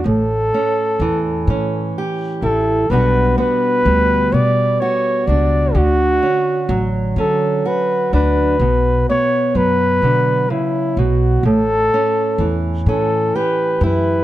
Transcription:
<<
  \new Staff \with { instrumentName = "Flugelhorn" } { \time 6/8 \key a \mixolydian \tempo 4. = 42 a'2 r8 a'8 | b'8 b'4 d''8 cis''8 d''8 | fis'4 r8 a'8 b'8 b'8~ | b'8 cis''8 b'4 e'8 fis'8 |
a'4 r8 a'8 b'8 b'8 | }
  \new Staff \with { instrumentName = "Steel-string acoustic guitar" } { \time 6/8 \key a \mixolydian << { r8 cis'4 cis'8 g'8 e'8 | <g b d' fis'>8 b4 b8 fis'8 d'8 | r8 cis'4 cis'8 fis'8 d'8 | r8 b2~ b8 |
r8 cis'4 cis'8 g'8 e'8 | } \\ { a,4 e2 | b,4 g2 | d4 fis2 | b,4 fis8 d8 cis8 b,8 |
a,4 e2 | } >> }
  \new Staff \with { instrumentName = "Upright bass" } { \clef bass \time 6/8 \key a \mixolydian a,,8 r8 e,8 a,8 r8 a,,8 | b,,8 r8 d,8 b,8 r8 cis,8 | d,8 r8 a,,8 d8 r8 d,8 | b,,8 r8 fis,8 b,8 r8 b,,8 |
a,,8 r8 e,8 a,8 r8 fis,8 | }
>>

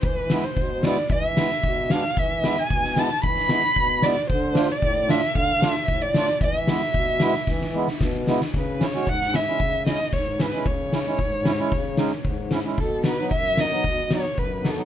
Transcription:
<<
  \new Staff \with { instrumentName = "Violin" } { \time 4/4 \tempo 4 = 113 b'8. c''8. d''8 e''4. f''8 | e''8. gis''8. a''8 b''4. d''8 | c''8. d''8. e''8 f''8 e''8. d''8. | e''2. r4 |
b'8 cis''8 fis''8 e''4 dis''8 cis''8 b'8 | cis''2.~ cis''8 r8 | a'8 b'8 e''8 dis''4 cis''8 b'8 a'8 | }
  \new Staff \with { instrumentName = "Accordion" } { \time 4/4 r8 <gis b e'>16 r8. <gis b e'>16 r8. <gis b e'>16 r8. <gis b d'>16 r16 | r8 <gis b e'>16 r8. <gis b e'>16 r8. <gis b e'>16 r8. <gis b e'>16 r16 | r8 <a d' f'>16 r8. <a d' f'>16 r8. <a d' f'>16 r8. <a d' f'>16 r16 | r8 <gis b e'>16 r8. <gis b e'>16 r8. <gis b e'>16 r8. <gis b e'>16 r16 |
r8 <cis' e'>16 <gis cis' fis'>16 r8 <cis' e'>16 <gis cis' e'>16 r8 <gis cis' e'>16 r8. <cis' e'>16 <gis cis' e'>16 | r8 <cis' e'>16 <gis cis' e'>16 r8 <cis' e'>16 <gis cis' e'>16 r8 <gis cis' dis'>16 r8. <cis' e'>16 <gis cis' e'>16 | r8 <b dis'>16 <fis b dis'>16 r8 <b dis'>16 <fis b dis'>16 r8 <fis b dis'>16 r8. <b dis'>16 <fis b dis'>16 | }
  \new Staff \with { instrumentName = "Accordion" } { \clef bass \time 4/4 e4 b,4 e4 b,4 | e4 b,4 e4 b,4 | d4 a,4 d4 a,4 | e4 b,4 e4 b,4 |
cis4 gis,4 cis4 gis,4 | cis4 gis,4 cis4 gis,4 | b,4 fis,4 b,4 fis,4 | }
  \new DrumStaff \with { instrumentName = "Drums" } \drummode { \time 4/4 bd8 sn8 bd8 sn8 bd8 sn8 bd8 sn8 | bd8 sn8 bd16 sn16 sn8 bd16 sn16 sn8 bd8 sn8 | bd8 sn8 bd8 sn8 bd8 sn8 bd8 sn8 | bd8 sn8 bd8 sn8 <bd sn>16 sn8 sn16 <bd sn>8 sn16 sn16 |
bd8 sn16 sn16 bd16 sn16 sn8 bd8 sn8 <bd sn>8 sn8 | bd8 sn8 bd8 sn8 bd8 sn8 bd8 sn8 | bd8 sn8 bd8 sn8 bd8 sn8 bd8 sn8 | }
>>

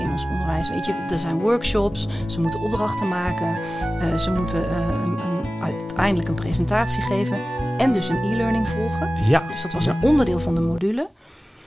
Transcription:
<<
  \new Staff \with { instrumentName = "Accordion" } { \time 4/4 \key a \major \tempo 4 = 112 gis''2 r2 | r8 a''8 b''8 a''4 gis''8 fis''8 e''8 | cis''2 r2 | r8 a''8 b''8 a''8 gis''8 fis''8 a''4 |
gis''2. r4 | }
  \new Staff \with { instrumentName = "Steel-string acoustic guitar" } { \time 4/4 \key a \major << { r4 cis'8 <cis' e' gis'>8 e'2 | r4 cis'8 <cis' e' a'>8 e'2 | r4 cis'8 <cis' e' a'>8 e'2 | r4 b8 <b d' fis'>8 d'2 |
r4 e'8 <e' gis'>8 gis'2 | } \\ { cis2~ cis8 e4. | a,2~ a,8 e4. | a,2~ a,8 e8 gis,8 a,8 | b,2~ b,8 fis4. |
e2~ e8 b4. | } >> }
  \new Staff \with { instrumentName = "Upright bass" } { \clef bass \time 4/4 \key a \major cis,4 cis8 r8 cis8 r8 fis,,8 gis,,8 | a,,4 a,8 r8 a,8 r8 a,,4 | a,,4 a,8 r8 a,8 r8 a,,4 | b,,4 b,8 r8 b,8 r8 b,,4 |
e,4 e8 r8 e8 e,,8 fis,,8 gis,,8 | }
>>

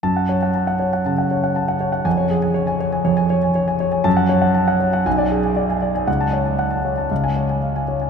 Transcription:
<<
  \new Staff \with { instrumentName = "Grand piano" } { \time 4/4 \key fis \minor \tempo 4 = 119 << { a''8 r2. r8 | gis''8 r2. r8 | a''8 r4. gis''8 r4. | r16 a''8 r4. gis''8 r4 r16 | } \\ { r16 fis''16 cis''16 fis''16 a''16 fis''16 cis''16 fis''16 a''16 fis''16 cis''16 fis''16 a''16 fis''16 cis''16 fis''16 | r16 cis''16 gis'16 gis''16 cis''16 gis''16 cis''16 gis''16 cis''16 gis''16 cis''16 gis''16 cis''16 gis''16 cis''16 gis''16 | r16 fis''16 cis''16 fis''16 a''16 fis''16 cis''16 fis''16 r16 d''16 gis'16 gis''16 d''16 gis''16 d''16 gis''16 | fis''8 cis''16 a''16 fis''16 a''16 cis''16 a''16 eis''8 cis''16 gis''16 eis''16 gis''16 cis''16 gis''16 | } >> }
  \new Staff \with { instrumentName = "Grand piano" } { \clef bass \time 4/4 \key fis \minor fis,2 cis8 r4. | eis,2 eis,2 | fis,2 b,,2 | cis,2 cis,2 | }
>>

